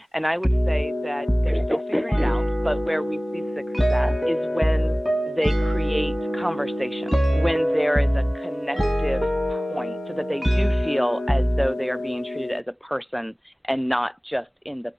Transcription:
0.43 fm bass B1, vibraphone B3 F#4
0.49 vibraphone G#4 D#5
1.28 fm bass A#1
2.09 fm bass G#1, vibraphone G#3 D#4
2.15 vibraphone F#4 B4
3.75 vibraphone B3 F#4
3.79 fm bass B1, vibraphone G#4, upright piano D#5
3.83 vibraphone C#5
3.90 vibraphone D#5
4.22 upright piano B4
4.62 fm bass A#1
5.06 upright piano D#5
5.42 fm bass G#1, vibraphone G#3 D#4
5.48 vibraphone F#4 B4
7.09 fm bass C#2, vibraphone C#4 G#4
7.13 vibraphone B4, upright piano C#5
7.17 vibraphone D#5
7.24 vibraphone E5
7.55 upright piano B4
7.96 fm bass B1
8.74 vibraphone F#3 E4
8.79 fm bass F#1, vibraphone G#4 A#4, upright piano G#4
8.83 vibraphone D#5
9.21 upright piano A#4
10.42 fm bass B1, vibraphone B3 F#4
10.48 vibraphone G#4 D#5
11.29 fm bass A#1

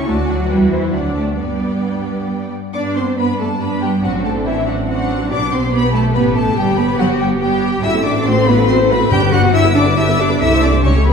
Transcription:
0.07 double bass section D2, cello section A3, viola section F#4, violin section F#4 D5 A5
0.28 cello section F#3, violin section F#5
0.50 double bass section E2, cello section G3, violin section E4 B4 G5
0.71 cello section E3, violin section C5 E5
0.93 double bass section D2, cello section F#3, violin section C4 D5 F#5, viola section D4
1.15 cello section A3, violin section A5
1.37 double bass section G2, cello section G3, viola section B3, violin section B3 D5 G5
2.74 double bass section G2, viola section B3 D4, cello section D4, violin section D5 D6
2.96 cello section C4, violin section C5 C6
3.18 viola section B3 D4, cello section B3, violin section B4 B5
3.39 cello section A3, violin section A4 A5
3.61 viola section B3 D4, cello section B3, violin section B4 B5
3.82 cello section G3, violin section G4 G5
4.02 double bass section A1, cello section F#3, viola section C4 D4, violin section F#4 F#5
4.24 cello section A3, violin section A4 A5
4.46 cello section E3, violin section E4 E5
4.67 cello section F#3, violin section F#4 F#5
4.88 cello section F#3, viola section C4 D4, violin section F#4 F#5
5.31 double bass section B1, viola section B3 G4, cello section D4, violin section D5 D6
5.53 cello section C4, violin section C5 C6
5.73 viola section B3 G4, cello section B3, violin section B4 B5
5.94 cello section A3, violin section A4 A5
6.15 double bass section A1, viola section B3 G4, cello section B3, violin section B4 B5
6.35 cello section A3, violin section A4 A5
6.57 double bass section G1, cello section G3, viola section B3 G4, violin section G4 G5
6.78 cello section B3, violin section B4 B5
6.99 cello section F#3, violin section F#4 F#5
7.20 cello section G3, violin section G4 G5
7.41 cello section G3, viola section B3 G4, violin section G4 G5
7.83 double bass section A1, viola section A3 F#4, cello section E4, violin section E5 E6
7.95 viola section C4 A4
8.05 viola section A3 F#4, cello section D4, violin section D5 D6
8.16 viola section C4 A4
8.26 viola section A3 F#4, cello section C4, violin section C5 C6
8.36 viola section C4 A4
8.46 viola section A3 F#4, cello section B3, violin section B4 B5
8.58 viola section C4 A4
8.67 viola section A3 F#4, cello section C4, violin section C5 C6
8.79 viola section C4 A4
8.89 viola section A3 F#4, cello section B3, violin section B4 B5
9.00 viola section C4 A4
9.11 double bass section G1, timpani G2, viola section D4 G4, cello section G4, violin section G5 G6
9.22 viola section B3 B4
9.33 viola section D4 G4, cello section F#4, violin section F#5 F#6
9.43 viola section B3 B4
9.54 viola section D4 G4, cello section E4, violin section E5 E6
9.65 viola section B3 B4
9.75 viola section D4 G4, cello section D4, violin section D5 D6
9.86 viola section B3 B4
9.97 viola section D4 G4, cello section E4, violin section E5 E6
10.07 viola section B3 B4
10.18 cello section D4, viola section D4 G4, violin section D5 D6
10.29 viola section B3 B4
10.40 double bass section C2, viola section C4 A4, cello section E4, violin section E5 E6
10.52 viola section A3 C5
10.62 viola section C4 A4, cello section D4, violin section D5 D6
10.74 viola section A3 C5
10.84 double bass section C#2, viola section G3 G4, cello section C#4, violin section C#5 C#6
10.96 viola section A3 A4
11.05 viola section G3 G4, cello section B3, violin section B4 B5

